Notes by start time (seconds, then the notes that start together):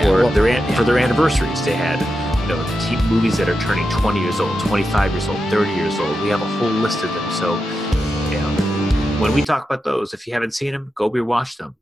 0.02 D2 D3 A3 D4 F4, kick, closed hi-hat
0.07 A4
0.33 D2 D3 A3 D4 F4, kick, closed hi-hat
0.58 G4
0.67 D2 D3 A3 D4 F4, snare, closed hi-hat
0.74 G4
1.01 D2 D3 A3 D4 F4, closed hi-hat
1.07 G4
1.34 C3 D3 A3 D4 F4, kick, closed hi-hat
1.40 A4
1.68 D3 A3 D4 F4, closed hi-hat
2.00 D2 D3 A3 D4 F4, snare, closed hi-hat
2.33 A1 A2 E3 A3 C4 E4, kick, closed hi-hat
2.37 D5
2.66 A1 A2 E3 A3 C4 E4 E5, closed hi-hat
2.99 A1 A2 E3 A3 C4 E4, kick, closed hi-hat
3.32 A1 A2 E3 A3 C4, snare, closed hi-hat
3.36 E4
3.65 A1 A2 E3 A3 C4 E4 C5, closed hi-hat
3.98 G2 A2 E3 A3 C4 E4, kick, closed hi-hat
4.31 A2 E3 A3 C4 E4, closed hi-hat
4.63 A1 A2 E3 A3 C4 E4, snare, closed hi-hat
4.68 G4
4.96 G1 G2 D3 G3 A3 D4 G4, kick, closed hi-hat
5.31 G2 D3 G3 A3 D4 G4
5.35 A4
5.62 G2 G3 A3 D4 G4
5.66 D3 G3
5.96 G2 D3 G3 A3 D4 G4 D5
6.30 G2 D3 G3 A3 D4 G4
6.61 A2 E3 A3 C4 E4 A4
6.94 A2 E3 A3 C4 E4 A4
7.26 A2 E3 A3 C4 E4 A4
7.59 A2 E3 C4 E4 A4
7.63 A3
7.91 D2 D3 A3 D4 F4 D5, kick, crash, cowbell
8.25 cowbell, crash
8.56 G2 G3 D4 G4, snare, cowbell, crash
8.60 G3
8.90 D2 D3 A3 D4, kick, crash
9.22 cowbell, crash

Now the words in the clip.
for well, their yeah. for their anniversaries. They had you know team movies that are turning twenty years old, twenty five years old, thirty years old. We have a whole list of them. So, um, when we talk about those, if you haven't seen them, go rewatch them.